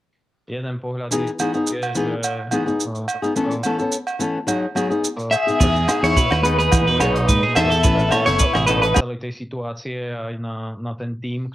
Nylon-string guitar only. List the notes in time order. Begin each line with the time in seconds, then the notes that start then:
1.11 E3 B3 D#4 G#4
1.39 E3 B3 D#4 G#4
1.54 B3 D#4 G#4
1.95 E3 B3 D#4 G#4
2.51 E3 B3 D#4 G#4
2.66 B3 D#4 G#4
3.22 B3 D#4 G#4
3.35 E3 B3 C#4 A4
3.65 E3 B3 C#4 A4
3.80 B3 C#4 A4
4.19 E3 B3 C#4 A4
4.47 F#3 D#4 G#4, muted nylon-string guitar stroke
4.75 F#3 B3 D#4 G#4
4.90 B3 D#4 G#4
5.47 B3 D#4 G#4
5.60 B3 D#4 G#4
5.87 B3 D#4 G#4
6.03 D#4 G#4
6.42 B3 D#4 G#4
6.98 B3 D#4 G#4
7.56 B3 D#4 G#4
7.83 E3 B3 C#4, muted nylon-string guitar stroke
8.12 E3 B3 C#4 A4
8.28 B3 C#4 A4
8.67 E3 C#4 A4
8.95 F#3 B3 D#4 G#4